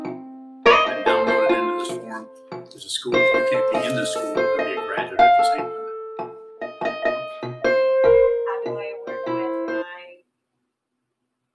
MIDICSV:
0, 0, Header, 1, 2, 480
1, 0, Start_track
1, 0, Tempo, 614754
1, 33, Time_signature, 4, 2, 24, 8
1, 7675, End_track
2, 0, Start_track
2, 0, Title_t, "Steel-string acoustic guitar"
2, 0, Program_c, 0, 25
2, 0, Note_on_c, 0, 60, 44
2, 36, Note_on_c, 0, 53, 80
2, 484, Note_off_c, 0, 53, 0
2, 512, Note_on_c, 0, 72, 91
2, 513, Note_on_c, 0, 53, 82
2, 515, Note_on_c, 0, 75, 113
2, 564, Note_off_c, 0, 72, 0
2, 664, Note_off_c, 0, 75, 0
2, 674, Note_on_c, 0, 75, 89
2, 681, Note_on_c, 0, 72, 68
2, 783, Note_off_c, 0, 72, 0
2, 828, Note_on_c, 0, 69, 83
2, 834, Note_off_c, 0, 75, 0
2, 837, Note_on_c, 0, 72, 90
2, 912, Note_off_c, 0, 69, 0
2, 964, Note_off_c, 0, 53, 0
2, 987, Note_off_c, 0, 72, 0
2, 990, Note_on_c, 0, 69, 81
2, 996, Note_on_c, 0, 53, 69
2, 999, Note_on_c, 0, 72, 103
2, 1045, Note_off_c, 0, 69, 0
2, 1158, Note_off_c, 0, 72, 0
2, 1165, Note_on_c, 0, 65, 85
2, 1429, Note_off_c, 0, 65, 0
2, 1446, Note_off_c, 0, 53, 0
2, 1477, Note_on_c, 0, 53, 80
2, 1927, Note_off_c, 0, 53, 0
2, 1964, Note_on_c, 0, 53, 83
2, 2133, Note_off_c, 0, 60, 0
2, 2411, Note_off_c, 0, 53, 0
2, 2437, Note_on_c, 0, 53, 90
2, 2450, Note_on_c, 0, 72, 106
2, 2599, Note_off_c, 0, 72, 0
2, 2608, Note_on_c, 0, 72, 85
2, 2765, Note_on_c, 0, 69, 48
2, 2888, Note_off_c, 0, 53, 0
2, 2920, Note_on_c, 0, 53, 77
2, 2922, Note_off_c, 0, 72, 0
2, 2925, Note_on_c, 0, 75, 96
2, 3234, Note_off_c, 0, 69, 0
2, 3244, Note_on_c, 0, 69, 44
2, 3370, Note_off_c, 0, 53, 0
2, 3395, Note_on_c, 0, 53, 75
2, 3404, Note_off_c, 0, 75, 0
2, 3412, Note_on_c, 0, 72, 93
2, 3568, Note_off_c, 0, 72, 0
2, 3582, Note_on_c, 0, 75, 81
2, 3714, Note_off_c, 0, 69, 0
2, 3723, Note_on_c, 0, 69, 48
2, 3847, Note_off_c, 0, 53, 0
2, 3864, Note_off_c, 0, 69, 0
2, 3883, Note_on_c, 0, 53, 80
2, 4048, Note_off_c, 0, 75, 0
2, 4051, Note_on_c, 0, 77, 108
2, 4207, Note_on_c, 0, 69, 55
2, 4314, Note_off_c, 0, 77, 0
2, 4331, Note_off_c, 0, 53, 0
2, 4359, Note_on_c, 0, 53, 83
2, 4809, Note_off_c, 0, 53, 0
2, 4832, Note_on_c, 0, 53, 68
2, 5165, Note_on_c, 0, 75, 51
2, 5285, Note_off_c, 0, 53, 0
2, 5319, Note_on_c, 0, 53, 76
2, 5323, Note_off_c, 0, 75, 0
2, 5348, Note_on_c, 0, 75, 100
2, 5495, Note_off_c, 0, 75, 0
2, 5506, Note_on_c, 0, 75, 82
2, 5768, Note_off_c, 0, 53, 0
2, 5784, Note_off_c, 0, 69, 0
2, 5798, Note_on_c, 0, 48, 91
2, 5965, Note_off_c, 0, 75, 0
2, 5968, Note_on_c, 0, 72, 104
2, 6246, Note_off_c, 0, 48, 0
2, 6275, Note_on_c, 0, 48, 81
2, 6283, Note_on_c, 0, 70, 52
2, 6443, Note_off_c, 0, 72, 0
2, 6724, Note_off_c, 0, 48, 0
2, 6759, Note_on_c, 0, 48, 79
2, 7083, Note_on_c, 0, 72, 50
2, 7204, Note_off_c, 0, 48, 0
2, 7233, Note_on_c, 0, 48, 75
2, 7237, Note_on_c, 0, 64, 46
2, 7548, Note_off_c, 0, 72, 0
2, 7557, Note_on_c, 0, 72, 55
2, 7675, Note_off_c, 0, 48, 0
2, 7675, Note_off_c, 0, 64, 0
2, 7675, Note_off_c, 0, 70, 0
2, 7675, Note_off_c, 0, 72, 0
2, 7675, End_track
0, 0, End_of_file